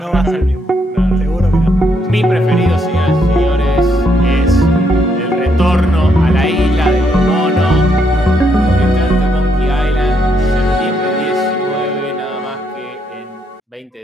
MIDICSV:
0, 0, Header, 1, 4, 480
1, 0, Start_track
1, 0, Key_signature, 3, "minor"
1, 0, Tempo, 560748
1, 114, Time_signature, 4, 2, 24, 8
1, 11641, End_track
2, 0, Start_track
2, 0, Title_t, "Ambient pad"
2, 0, Program_c, 0, 92
2, 114, Note_on_c, 0, 57, 82
2, 304, Note_on_c, 0, 66, 78
2, 974, Note_on_c, 0, 68, 88
2, 977, Note_on_c, 0, 73, 72
2, 2034, Note_off_c, 0, 57, 0
2, 2034, Note_off_c, 0, 66, 0
2, 2034, Note_on_c, 0, 58, 75
2, 2455, Note_on_c, 0, 61, 95
2, 2461, Note_on_c, 0, 65, 75
2, 2736, Note_on_c, 0, 77, 85
2, 2801, Note_off_c, 0, 68, 0
2, 3951, Note_on_c, 0, 57, 77
2, 3953, Note_off_c, 0, 61, 0
2, 3953, Note_off_c, 0, 73, 0
2, 3953, Note_off_c, 0, 77, 0
2, 3954, Note_off_c, 0, 58, 0
2, 3954, Note_off_c, 0, 65, 0
2, 4079, Note_on_c, 0, 66, 84
2, 4311, Note_on_c, 0, 62, 85
2, 4561, Note_on_c, 0, 74, 90
2, 4818, Note_on_c, 0, 78, 89
2, 5872, Note_off_c, 0, 57, 0
2, 5873, Note_off_c, 0, 74, 0
2, 5873, Note_on_c, 0, 59, 85
2, 5874, Note_off_c, 0, 62, 0
2, 5923, Note_on_c, 0, 63, 89
2, 6338, Note_on_c, 0, 75, 81
2, 7793, Note_off_c, 0, 59, 0
2, 7793, Note_off_c, 0, 63, 0
2, 7793, Note_off_c, 0, 66, 0
2, 7794, Note_off_c, 0, 75, 0
2, 7794, Note_off_c, 0, 78, 0
2, 7794, Note_on_c, 0, 57, 78
2, 7868, Note_on_c, 0, 66, 79
2, 7939, Note_on_c, 0, 68, 79
2, 8010, Note_on_c, 0, 73, 78
2, 8083, Note_on_c, 0, 78, 82
2, 10364, Note_off_c, 0, 57, 0
2, 10364, Note_off_c, 0, 73, 0
2, 10365, Note_off_c, 0, 66, 0
2, 10365, Note_off_c, 0, 68, 0
2, 10365, Note_off_c, 0, 78, 0
2, 11641, End_track
3, 0, Start_track
3, 0, Title_t, "Synth arpeggio sound"
3, 0, Program_c, 1, 84
3, 113, Note_on_c, 1, 54, 87
3, 213, Note_off_c, 1, 54, 0
3, 233, Note_on_c, 1, 66, 75
3, 273, Note_off_c, 1, 66, 0
3, 594, Note_on_c, 1, 66, 103
3, 693, Note_off_c, 1, 66, 0
3, 833, Note_on_c, 1, 54, 97
3, 899, Note_off_c, 1, 54, 0
3, 953, Note_on_c, 1, 54, 78
3, 993, Note_off_c, 1, 54, 0
3, 1193, Note_on_c, 1, 42, 77
3, 1259, Note_off_c, 1, 42, 0
3, 1313, Note_on_c, 1, 52, 101
3, 1379, Note_off_c, 1, 52, 0
3, 1433, Note_on_c, 1, 54, 74
3, 1532, Note_off_c, 1, 54, 0
3, 1553, Note_on_c, 1, 66, 81
3, 1593, Note_off_c, 1, 66, 0
3, 1914, Note_on_c, 1, 66, 107
3, 2013, Note_off_c, 1, 66, 0
3, 2154, Note_on_c, 1, 53, 103
3, 2220, Note_off_c, 1, 53, 0
3, 2274, Note_on_c, 1, 53, 81
3, 2313, Note_off_c, 1, 53, 0
3, 2514, Note_on_c, 1, 41, 85
3, 2580, Note_off_c, 1, 41, 0
3, 2633, Note_on_c, 1, 51, 93
3, 2699, Note_off_c, 1, 51, 0
3, 2754, Note_on_c, 1, 53, 76
3, 2853, Note_off_c, 1, 53, 0
3, 2874, Note_on_c, 1, 65, 75
3, 2913, Note_off_c, 1, 65, 0
3, 3234, Note_on_c, 1, 65, 99
3, 3333, Note_off_c, 1, 65, 0
3, 3473, Note_on_c, 1, 53, 99
3, 3539, Note_off_c, 1, 53, 0
3, 3593, Note_on_c, 1, 53, 77
3, 3633, Note_off_c, 1, 53, 0
3, 3833, Note_on_c, 1, 41, 80
3, 3899, Note_off_c, 1, 41, 0
3, 3953, Note_on_c, 1, 52, 104
3, 4019, Note_off_c, 1, 52, 0
3, 4073, Note_on_c, 1, 54, 79
3, 4172, Note_off_c, 1, 54, 0
3, 4192, Note_on_c, 1, 66, 76
3, 4232, Note_off_c, 1, 66, 0
3, 4553, Note_on_c, 1, 66, 95
3, 4652, Note_off_c, 1, 66, 0
3, 4792, Note_on_c, 1, 54, 102
3, 4859, Note_off_c, 1, 54, 0
3, 4912, Note_on_c, 1, 54, 83
3, 4953, Note_off_c, 1, 54, 0
3, 5153, Note_on_c, 1, 42, 74
3, 5219, Note_off_c, 1, 42, 0
3, 5273, Note_on_c, 1, 52, 99
3, 5340, Note_off_c, 1, 52, 0
3, 5393, Note_on_c, 1, 54, 80
3, 5492, Note_off_c, 1, 54, 0
3, 5513, Note_on_c, 1, 66, 74
3, 5553, Note_off_c, 1, 66, 0
3, 5873, Note_on_c, 1, 66, 106
3, 5972, Note_off_c, 1, 66, 0
3, 6113, Note_on_c, 1, 54, 103
3, 6179, Note_off_c, 1, 54, 0
3, 6233, Note_on_c, 1, 54, 79
3, 6273, Note_off_c, 1, 54, 0
3, 6473, Note_on_c, 1, 42, 74
3, 6539, Note_off_c, 1, 42, 0
3, 6593, Note_on_c, 1, 51, 100
3, 6659, Note_off_c, 1, 51, 0
3, 6713, Note_on_c, 1, 54, 78
3, 6813, Note_off_c, 1, 54, 0
3, 6833, Note_on_c, 1, 66, 85
3, 6873, Note_off_c, 1, 66, 0
3, 7073, Note_on_c, 1, 54, 76
3, 7139, Note_off_c, 1, 54, 0
3, 7193, Note_on_c, 1, 61, 75
3, 7259, Note_off_c, 1, 61, 0
3, 7313, Note_on_c, 1, 56, 83
3, 7353, Note_off_c, 1, 56, 0
3, 7433, Note_on_c, 1, 42, 99
3, 7499, Note_off_c, 1, 42, 0
3, 7553, Note_on_c, 1, 54, 78
3, 7652, Note_off_c, 1, 54, 0
3, 7793, Note_on_c, 1, 54, 97
3, 8016, Note_off_c, 1, 54, 0
3, 11641, End_track
4, 0, Start_track
4, 0, Title_t, "Analog synth bass"
4, 0, Program_c, 2, 38
4, 113, Note_on_c, 2, 30, 98
4, 213, Note_off_c, 2, 30, 0
4, 353, Note_on_c, 2, 37, 94
4, 453, Note_off_c, 2, 37, 0
4, 833, Note_on_c, 2, 30, 79
4, 1161, Note_off_c, 2, 30, 0
4, 1193, Note_on_c, 2, 30, 97
4, 1521, Note_off_c, 2, 30, 0
4, 1554, Note_on_c, 2, 30, 89
4, 1654, Note_off_c, 2, 30, 0
4, 1794, Note_on_c, 2, 46, 81
4, 2241, Note_off_c, 2, 46, 0
4, 2273, Note_on_c, 2, 41, 98
4, 2373, Note_off_c, 2, 41, 0
4, 2753, Note_on_c, 2, 34, 82
4, 3113, Note_on_c, 2, 32, 96
4, 3126, Note_off_c, 2, 34, 0
4, 3213, Note_off_c, 2, 32, 0
4, 3233, Note_on_c, 2, 32, 96
4, 3433, Note_off_c, 2, 32, 0
4, 3473, Note_on_c, 2, 34, 83
4, 3801, Note_off_c, 2, 34, 0
4, 3833, Note_on_c, 2, 34, 101
4, 3933, Note_off_c, 2, 34, 0
4, 3954, Note_on_c, 2, 38, 100
4, 4053, Note_off_c, 2, 38, 0
4, 4194, Note_on_c, 2, 33, 104
4, 4293, Note_off_c, 2, 33, 0
4, 4673, Note_on_c, 2, 38, 82
4, 5001, Note_off_c, 2, 38, 0
4, 5033, Note_on_c, 2, 38, 96
4, 5361, Note_off_c, 2, 38, 0
4, 5393, Note_on_c, 2, 38, 86
4, 5493, Note_off_c, 2, 38, 0
4, 5633, Note_on_c, 2, 35, 84
4, 6081, Note_off_c, 2, 35, 0
4, 6113, Note_on_c, 2, 30, 99
4, 6213, Note_off_c, 2, 30, 0
4, 6594, Note_on_c, 2, 35, 83
4, 6954, Note_on_c, 2, 33, 98
4, 6967, Note_off_c, 2, 35, 0
4, 7054, Note_off_c, 2, 33, 0
4, 7073, Note_on_c, 2, 39, 95
4, 7173, Note_off_c, 2, 39, 0
4, 7193, Note_on_c, 2, 35, 86
4, 7761, Note_off_c, 2, 35, 0
4, 7793, Note_on_c, 2, 30, 96
4, 9199, Note_off_c, 2, 30, 0
4, 11641, End_track
0, 0, End_of_file